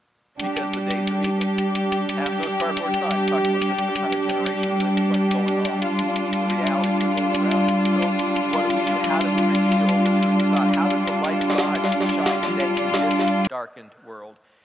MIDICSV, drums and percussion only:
0, 0, Header, 1, 2, 480
1, 0, Start_track
1, 0, Tempo, 338983
1, 561, Time_signature, 4, 2, 24, 8
1, 19076, End_track
2, 0, Start_track
2, 0, Title_t, "Drums"
2, 560, Note_on_c, 9, 42, 77
2, 701, Note_off_c, 9, 42, 0
2, 800, Note_on_c, 9, 42, 88
2, 942, Note_off_c, 9, 42, 0
2, 1040, Note_on_c, 9, 42, 76
2, 1182, Note_off_c, 9, 42, 0
2, 1281, Note_on_c, 9, 42, 97
2, 1422, Note_off_c, 9, 42, 0
2, 1520, Note_on_c, 9, 42, 76
2, 1662, Note_off_c, 9, 42, 0
2, 1761, Note_on_c, 9, 42, 93
2, 1902, Note_off_c, 9, 42, 0
2, 2000, Note_on_c, 9, 42, 79
2, 2142, Note_off_c, 9, 42, 0
2, 2240, Note_on_c, 9, 42, 94
2, 2382, Note_off_c, 9, 42, 0
2, 2480, Note_on_c, 9, 42, 76
2, 2622, Note_off_c, 9, 42, 0
2, 2720, Note_on_c, 9, 42, 88
2, 2862, Note_off_c, 9, 42, 0
2, 2960, Note_on_c, 9, 42, 76
2, 3102, Note_off_c, 9, 42, 0
2, 3201, Note_on_c, 9, 42, 92
2, 3342, Note_off_c, 9, 42, 0
2, 3441, Note_on_c, 9, 42, 74
2, 3583, Note_off_c, 9, 42, 0
2, 3681, Note_on_c, 9, 42, 88
2, 3823, Note_off_c, 9, 42, 0
2, 3921, Note_on_c, 9, 42, 76
2, 4062, Note_off_c, 9, 42, 0
2, 4160, Note_on_c, 9, 42, 90
2, 4302, Note_off_c, 9, 42, 0
2, 4400, Note_on_c, 9, 42, 72
2, 4542, Note_off_c, 9, 42, 0
2, 4641, Note_on_c, 9, 42, 84
2, 4782, Note_off_c, 9, 42, 0
2, 4881, Note_on_c, 9, 42, 71
2, 5022, Note_off_c, 9, 42, 0
2, 5120, Note_on_c, 9, 42, 88
2, 5262, Note_off_c, 9, 42, 0
2, 5360, Note_on_c, 9, 42, 71
2, 5502, Note_off_c, 9, 42, 0
2, 5600, Note_on_c, 9, 42, 89
2, 5742, Note_off_c, 9, 42, 0
2, 5840, Note_on_c, 9, 42, 74
2, 5981, Note_off_c, 9, 42, 0
2, 6080, Note_on_c, 9, 42, 86
2, 6221, Note_off_c, 9, 42, 0
2, 6319, Note_on_c, 9, 42, 72
2, 6461, Note_off_c, 9, 42, 0
2, 6559, Note_on_c, 9, 42, 83
2, 6701, Note_off_c, 9, 42, 0
2, 6800, Note_on_c, 9, 42, 72
2, 6941, Note_off_c, 9, 42, 0
2, 7040, Note_on_c, 9, 42, 85
2, 7182, Note_off_c, 9, 42, 0
2, 7280, Note_on_c, 9, 42, 72
2, 7422, Note_off_c, 9, 42, 0
2, 7521, Note_on_c, 9, 42, 82
2, 7662, Note_off_c, 9, 42, 0
2, 7761, Note_on_c, 9, 42, 71
2, 7902, Note_off_c, 9, 42, 0
2, 8001, Note_on_c, 9, 42, 82
2, 8142, Note_off_c, 9, 42, 0
2, 8241, Note_on_c, 9, 42, 74
2, 8383, Note_off_c, 9, 42, 0
2, 8481, Note_on_c, 9, 42, 81
2, 8622, Note_off_c, 9, 42, 0
2, 8721, Note_on_c, 9, 42, 72
2, 8862, Note_off_c, 9, 42, 0
2, 8961, Note_on_c, 9, 42, 85
2, 9102, Note_off_c, 9, 42, 0
2, 9201, Note_on_c, 9, 42, 71
2, 9343, Note_off_c, 9, 42, 0
2, 9441, Note_on_c, 9, 42, 84
2, 9582, Note_off_c, 9, 42, 0
2, 9681, Note_on_c, 9, 42, 72
2, 9823, Note_off_c, 9, 42, 0
2, 9921, Note_on_c, 9, 42, 85
2, 10062, Note_off_c, 9, 42, 0
2, 10160, Note_on_c, 9, 42, 74
2, 10302, Note_off_c, 9, 42, 0
2, 10400, Note_on_c, 9, 42, 87
2, 10542, Note_off_c, 9, 42, 0
2, 10640, Note_on_c, 9, 42, 71
2, 10782, Note_off_c, 9, 42, 0
2, 10880, Note_on_c, 9, 42, 87
2, 11022, Note_off_c, 9, 42, 0
2, 11120, Note_on_c, 9, 42, 74
2, 11262, Note_off_c, 9, 42, 0
2, 11360, Note_on_c, 9, 42, 89
2, 11502, Note_off_c, 9, 42, 0
2, 11601, Note_on_c, 9, 42, 76
2, 11742, Note_off_c, 9, 42, 0
2, 11841, Note_on_c, 9, 42, 89
2, 11983, Note_off_c, 9, 42, 0
2, 12081, Note_on_c, 9, 42, 78
2, 12222, Note_off_c, 9, 42, 0
2, 12320, Note_on_c, 9, 42, 91
2, 12462, Note_off_c, 9, 42, 0
2, 12560, Note_on_c, 9, 42, 76
2, 12702, Note_off_c, 9, 42, 0
2, 12801, Note_on_c, 9, 42, 94
2, 12942, Note_off_c, 9, 42, 0
2, 13040, Note_on_c, 9, 42, 79
2, 13182, Note_off_c, 9, 42, 0
2, 13280, Note_on_c, 9, 42, 91
2, 13422, Note_off_c, 9, 42, 0
2, 13520, Note_on_c, 9, 42, 77
2, 13662, Note_off_c, 9, 42, 0
2, 13761, Note_on_c, 9, 42, 93
2, 13902, Note_off_c, 9, 42, 0
2, 14001, Note_on_c, 9, 42, 80
2, 14142, Note_off_c, 9, 42, 0
2, 14240, Note_on_c, 9, 42, 91
2, 14382, Note_off_c, 9, 42, 0
2, 14480, Note_on_c, 9, 42, 79
2, 14622, Note_off_c, 9, 42, 0
2, 14720, Note_on_c, 9, 42, 98
2, 14862, Note_off_c, 9, 42, 0
2, 14960, Note_on_c, 9, 42, 79
2, 15102, Note_off_c, 9, 42, 0
2, 15200, Note_on_c, 9, 42, 93
2, 15342, Note_off_c, 9, 42, 0
2, 15441, Note_on_c, 9, 42, 80
2, 15582, Note_off_c, 9, 42, 0
2, 15681, Note_on_c, 9, 42, 92
2, 15822, Note_off_c, 9, 42, 0
2, 15921, Note_on_c, 9, 42, 85
2, 16062, Note_off_c, 9, 42, 0
2, 16160, Note_on_c, 9, 42, 66
2, 16281, Note_on_c, 9, 38, 55
2, 16302, Note_off_c, 9, 42, 0
2, 16400, Note_off_c, 9, 38, 0
2, 16400, Note_on_c, 9, 38, 112
2, 16400, Note_on_c, 9, 42, 86
2, 16542, Note_off_c, 9, 38, 0
2, 16542, Note_off_c, 9, 42, 0
2, 16640, Note_on_c, 9, 42, 96
2, 16641, Note_off_c, 9, 42, 0
2, 16641, Note_on_c, 9, 42, 65
2, 16761, Note_on_c, 9, 38, 36
2, 16782, Note_off_c, 9, 42, 0
2, 16880, Note_on_c, 9, 42, 80
2, 16881, Note_off_c, 9, 42, 0
2, 16881, Note_on_c, 9, 42, 86
2, 16903, Note_off_c, 9, 38, 0
2, 17001, Note_on_c, 9, 38, 49
2, 17022, Note_off_c, 9, 42, 0
2, 17120, Note_on_c, 9, 42, 92
2, 17121, Note_off_c, 9, 42, 0
2, 17121, Note_on_c, 9, 42, 67
2, 17143, Note_off_c, 9, 38, 0
2, 17262, Note_off_c, 9, 42, 0
2, 17360, Note_on_c, 9, 42, 81
2, 17361, Note_off_c, 9, 42, 0
2, 17361, Note_on_c, 9, 38, 114
2, 17361, Note_on_c, 9, 42, 85
2, 17502, Note_off_c, 9, 38, 0
2, 17502, Note_off_c, 9, 42, 0
2, 17600, Note_on_c, 9, 38, 38
2, 17600, Note_on_c, 9, 42, 67
2, 17601, Note_off_c, 9, 42, 0
2, 17601, Note_on_c, 9, 42, 92
2, 17742, Note_off_c, 9, 38, 0
2, 17742, Note_off_c, 9, 42, 0
2, 17841, Note_on_c, 9, 42, 79
2, 17983, Note_off_c, 9, 42, 0
2, 18081, Note_on_c, 9, 42, 67
2, 18222, Note_off_c, 9, 42, 0
2, 18320, Note_on_c, 9, 38, 115
2, 18320, Note_on_c, 9, 42, 88
2, 18462, Note_off_c, 9, 38, 0
2, 18462, Note_off_c, 9, 42, 0
2, 18561, Note_on_c, 9, 42, 93
2, 18680, Note_on_c, 9, 38, 38
2, 18702, Note_off_c, 9, 42, 0
2, 18800, Note_on_c, 9, 42, 86
2, 18801, Note_off_c, 9, 42, 0
2, 18801, Note_on_c, 9, 42, 77
2, 18822, Note_off_c, 9, 38, 0
2, 18942, Note_off_c, 9, 42, 0
2, 19076, End_track
0, 0, End_of_file